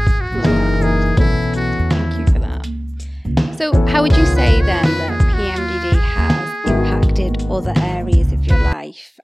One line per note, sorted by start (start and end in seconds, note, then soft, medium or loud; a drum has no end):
0.00 0.28 G#1 medium
0.00 0.22 G#4 medium
0.07 kick loud
0.07 shaker soft
0.21 0.47 F#4 medium
0.32 0.43 G#1 medium
0.32 high conga medium
0.32 shaker soft
0.43 1.09 F#1 loud
0.43 0.77 E3 medium
0.43 0.78 A#3 medium
0.43 0.79 D#4 medium
0.43 0.79 G#4 medium
0.43 0.84 A#4 loud
0.43 snare loud
0.43 closed hi-hat medium
0.43 shaker medium
0.68 shaker soft
0.80 1.14 E3 medium
0.80 1.15 A#3 medium
0.80 1.15 D#4 medium
0.80 1.19 G#4 medium
0.80 1.16 A#4 medium
0.80 low conga medium
0.80 shaker soft
0.80 shaker medium
1.05 shaker soft
1.16 1.71 B1 loud
1.16 1.25 D#3 medium
1.16 2.53 B3 medium
1.16 2.53 C#4 medium
1.16 1.53 E4 loud
1.16 2.54 A4 medium
1.16 kick loud
1.16 closed hi-hat medium
1.16 shaker medium
1.22 2.55 E3 medium
1.42 shaker soft
1.54 1.95 F#4 medium
1.54 closed hi-hat soft
1.54 low conga medium
1.54 shaker soft
1.79 2.28 E2 medium
1.79 shaker soft
1.91 2.29 E4 medium
1.91 snare loud
1.91 closed hi-hat medium
1.91 shaker soft
2.15 high conga medium
2.15 shaker soft
2.27 3.21 C#2 medium
2.27 kick medium
2.27 low conga soft
2.27 shaker medium
2.27 shaker soft
2.52 shaker soft
2.64 closed hi-hat medium
2.64 high conga soft
2.64 shaker medium
2.88 shaker soft
3.00 shaker soft
3.25 3.36 C#2 medium
3.25 high conga medium
3.25 shaker soft
3.37 snare loud
3.37 closed hi-hat medium
3.37 shaker medium
3.61 shaker soft
3.72 4.07 E3 medium
3.72 4.07 B3 medium
3.72 4.08 C#4 medium
3.72 4.09 A4 medium
3.72 kick medium
3.72 low conga medium
3.72 shaker soft
3.72 shaker medium
3.98 shaker soft
4.08 4.64 C#2 loud
4.08 5.45 D#3 medium
4.08 5.45 B3 medium
4.08 5.46 C#4 medium
4.08 4.20 E4 medium
4.08 4.34 G#4 loud
4.08 kick loud
4.08 closed hi-hat medium
4.08 shaker medium
4.18 5.50 F4 medium
4.35 4.62 B4 loud
4.35 shaker soft
4.47 kick medium
4.47 closed hi-hat soft
4.47 low conga medium
4.47 shaker soft
4.61 4.84 C#5 medium
4.71 5.20 F2 medium
4.71 shaker soft
4.83 5.11 B4 loud
4.83 snare loud
4.83 closed hi-hat medium
4.83 shaker soft
5.07 5.35 G#4 medium
5.07 high conga medium
5.07 shaker medium
5.20 6.13 D#2 medium
5.20 kick medium
5.20 low conga soft
5.20 shaker soft
5.20 shaker medium
5.33 5.60 F#4 medium
5.44 shaker soft
5.56 5.96 F4 medium
5.56 closed hi-hat medium
5.56 high conga soft
5.56 shaker medium
5.81 shaker soft
5.92 7.04 G#4 medium
5.92 kick loud
5.92 shaker soft
5.92 shaker medium
6.18 6.29 D#2 medium
6.18 high conga medium
6.18 shaker soft
6.30 snare loud
6.30 closed hi-hat medium
6.30 shaker medium
6.54 shaker soft
6.64 7.53 G#1 medium
6.64 8.01 D#3 medium
6.64 8.01 G#3 medium
6.64 8.02 B3 medium
6.64 6.75 E4 medium
6.64 low conga medium
6.64 shaker soft
6.64 shaker medium
6.74 8.06 F#4 medium
6.91 shaker soft
7.03 kick loud
7.03 closed hi-hat medium
7.03 shaker medium
7.27 high conga medium
7.27 shaker soft
7.39 closed hi-hat soft
7.39 shaker soft
7.64 8.07 G#1 medium
7.64 shaker soft
7.76 snare loud
7.76 closed hi-hat medium
7.76 shaker soft
8.00 high conga medium
8.00 shaker soft
8.12 8.73 C#2 medium
8.12 kick medium
8.12 high conga soft
8.12 low conga medium
8.12 shaker medium
8.12 shaker soft
8.37 shaker soft
8.49 8.73 B4 medium
8.49 kick medium
8.49 closed hi-hat medium
8.49 high conga soft
8.49 shaker medium